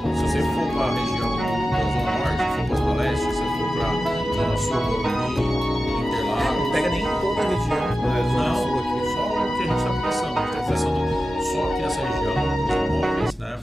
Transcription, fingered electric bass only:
X:1
M:4/4
L:1/16
Q:"Swing 16ths" 1/4=90
K:D#phr
V:1 name="Fingered electric bass" clef=bass
D,,3 z6 z C,,2 z D,, z B,,, | C,,3 z6 z G,,,2 z4 | B,,,3 z8 z2 A,,, z A,,, | B,,,3 z6 z B,,,2 z4 |
D,,3 z6 z C,,2 z D,, z A,,, |]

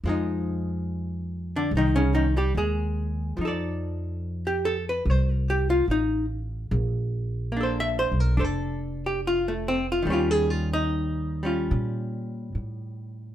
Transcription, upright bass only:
X:1
M:4/4
L:1/8
Q:"Swing" 1/4=72
K:Bbdor
V:1 name="Upright bass" clef=bass
F,,4 C,,2 E,,2 | F,,4 C,,2 =A,,,2 | B,,,3 =B,,, F,,,4 | E,,4 B,,2 =A,,2 |]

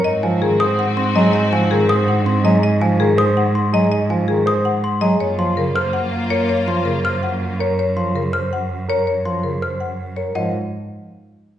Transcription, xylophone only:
X:1
M:7/8
L:1/8
Q:1/4=163
K:Abmix
V:1 name="Xylophone"
z a z e' z c' z | z a z e' z c' z | z a z e' z c' z | z a z e' z c' z |
z c' z f' z3 | z c' z f' z3 | z c' z f' z3 | z c' z f' z3 |
g z6 |]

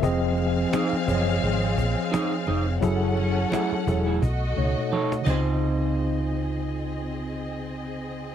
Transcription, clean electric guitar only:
X:1
M:4/4
L:1/16
Q:"Swing 16ths" 1/4=86
K:Db
V:1 name="Clean electric guitar"
z4 [EAc] z6 z [EAc] z [EAc] z | z4 [=A,_F_A] z2 [=A,F_A] z4 [E=Ad] z [E=Fc]2- | [EFc]16 |]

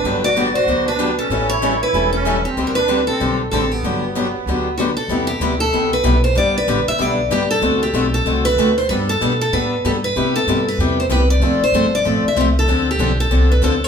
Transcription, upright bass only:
X:1
M:4/4
L:1/8
Q:"Swing" 1/4=190
K:G
V:1 name="Upright bass" clef=bass
G,,,4 D,,4 | A,,,4 E,,,4 | D,,4 B,,,2 A,,,2 | G,,,4 D,,4 |
[K:C] E,,2 D,,2 C,,2 B,,,2 | G,,,2 A,,, z B,,,2 G,,,2 | D,,2 B,,,2 C,,2 D,,2 | G,,2 B,,2 A,,2 G,,2 |
C,2 G,,2 E,,2 C,,2 | F,,, z G,,,2 A,,, z C,,2 | D,,2 B,,,2 C,,2 D,,2 |]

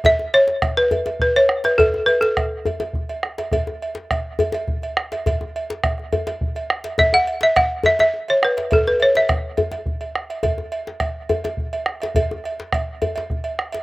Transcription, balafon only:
X:1
M:12/8
L:1/8
Q:3/8=139
K:A
V:1 name="Balafon"
e2 c3 B3 B c2 B | A2 B A8 z | z12 | z12 |
e f2 e f2 e e2 c B2 | A B c e2 z6 z | z12 | z12 |]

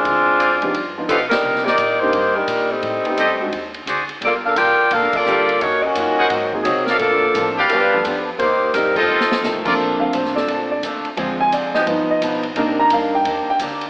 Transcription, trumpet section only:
X:1
M:4/4
L:1/8
Q:"Swing" 1/4=173
K:Bb
V:1 name="Trumpet section"
z2 [_Acdf] z3 [G=Bef] z | z [EBcd] z6 | z2 [GAce] z3 [_G_Acd] z | z6 [GAdf]2 |
z3 [_ABc_g] z3 [=ABdf] | z3 [G_cdf]3 z2 | z3 [FAce]3 z [FABd] | z8 |
z8 | z8 |]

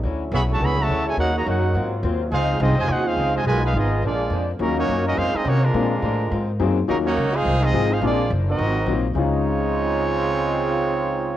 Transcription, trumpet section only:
X:1
M:4/4
L:1/8
Q:"Swing" 1/4=210
K:Db
V:1 name="Trumpet section"
z2 [A^c=e_c'] [^F^ce=a] [_Ace_c'] [F^ce=a]2 [=E=Ac_a] | [EBdg] [Gdeb] [EBdg]3 z3 | [EAcf]2 [CFAe] [Fcea] [EAcg] [EAcf]2 [Fcea] | [F_cea] [EAcf] [_CFAe]2 [B,FA=d]3 z |
[G,DEB] [B,EGd]2 [DGBe] [EAcf] [CFAe] [B,EGd] [A,=DFB]- | [A,=DFB]4- [A,DFB] z3 | [G,DEB] [B,EGd]2 [EAcf]2 [CFAe]2 [EAcf] | [B,FA=d]2 z [CGBe]4 z |
[A,EFd]8- | [A,EFd]8 |]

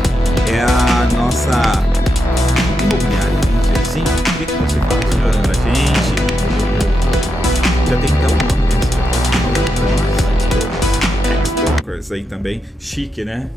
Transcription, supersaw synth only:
X:1
M:4/4
L:1/16
Q:"Swing 16ths" 1/4=142
K:Em
V:1 name="Supersaw synth"
[B,EB]3 [B,EB] z2 [B,EB] z8 z | z8 z2 [B,EB]6- | [B,EB]3 [B,EB] z2 [B,EB] z3 [B,EB] z3 [B,EB] z | z8 z2 [B,EB]6- |
[B,EB]3 [B,EB] z2 [B,EB] z8 z | z8 z2 [B,EB]6- | [B,EB]3 [B,EB] z2 [B,EB] z3 [B,EB] z2 [B,EB] z2 |]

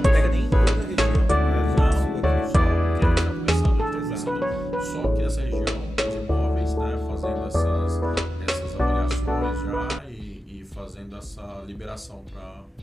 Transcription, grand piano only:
X:1
M:4/4
L:1/16
Q:1/4=96
K:A
V:1 name="Grand piano"
[A,EGc] z2 [A,EGc] z2 [A,EGc] z [A,EFd]6 [A,EFd] z | [B,EGd]3 [B,EGd] z12 | [A,EGc] z2 [A,EGc] z2 [A,EGc] z [A,EFd]6 [A,EFd] z | [B,EGd]3 [B,EGd] z4 [B,DFd] z2 [B,DFd] z4 |]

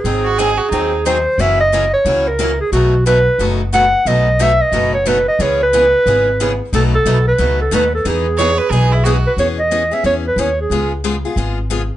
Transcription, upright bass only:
X:1
M:4/4
L:1/8
Q:"Swing" 1/4=180
K:E
V:1 name="Upright bass" clef=bass
G,,,4 D,,4 | F,,,4 C,,4 | B,,,4 F,,,4 | B,,,4 F,,,4 |
C,,4 G,,,4 | B,,,2 B,,,2 C,,2 D,,2 | E,,4 B,,,4 | E,,4 E,,2 D,,2 |
C,,4 G,,,4 |]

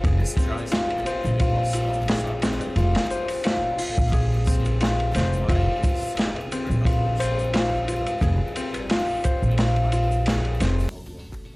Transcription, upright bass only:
X:1
M:4/4
L:1/16
Q:"Swing 16ths" 1/4=88
K:Fm
V:1 name="Upright bass" clef=bass
F,,, z6 B,,,8 z | F,,, z6 B,,,6- B,,, F,,,2 | F,,, z6 B,,,8 z | F,,, z6 B,,,6- B,,, F,,,2 |]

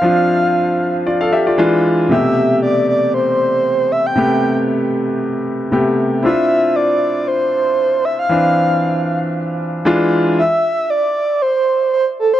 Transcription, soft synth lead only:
X:1
M:4/4
L:1/16
Q:"Swing 16ths" 1/4=116
K:Am
V:1 name="Soft synth lead"
f6- f z8 z | e4 d2 d2 c6 e g- | g3 z12 z | e4 d4 c6 e f- |
f6- f z8 z | e4 d4 c4 c2 A c |]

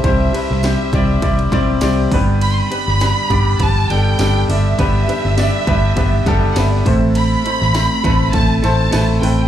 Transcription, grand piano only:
X:1
M:4/4
L:1/8
Q:"Swing 16ths" 1/4=101
K:G
V:1 name="Grand piano"
[G,CEGc] [G,CEGB] [G,CEGc] [G,CEGd] [G,CEGd] [G,CEGd] [G,CEGd] [G,B,DGB]- | [G,B,DGB] [G,B,DGB] [G,B,DGB] [G,B,DGd] [G,B,DGB] [G,B,DGA] [G,B,DGA] [G,B,DGd] | [G,B,DGB] [G,B,DGB] [G,B,DGd] [G,B,DGB] [G,B,DGB] [G,B,DGA] [G,B,DGB] [A,CEAc]- | [A,CEAc] [A,CEAc] [A,CEAc] [A,CEAB] [A,CEAc] [A,CEAc] [A,CEAB] [A,CEAB] |]
V:2 name="Grand piano" clef=bass
C,3 z4 G,,- | G,,2 z4 z G,,- | G,,2 z4 z A,,- | A,,2 z6 |]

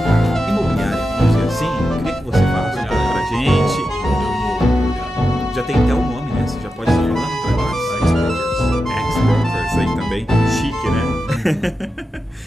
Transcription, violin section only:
X:1
M:4/4
L:1/16
Q:1/4=106
K:Ephr
V:1 name="Violin section"
C2 C3 D C3 B, A,3 B, C2 | ^C3 F ^F3 ^G ^A3 G F4- | ^F16 | E2 ^G3 A B3 d c3 B A2- |
A ^G F3 A G2 E3 A B3 c |]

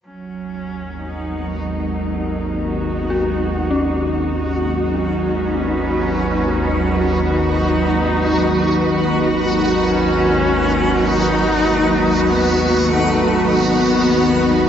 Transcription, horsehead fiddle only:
X:1
M:4/4
L:1/8
Q:1/4=49
K:G#m
V:1 name="Horsehead fiddle"
C2 B, =A, B,3 z | C4 D3 z | C2 D2 B, =A, B,2 |]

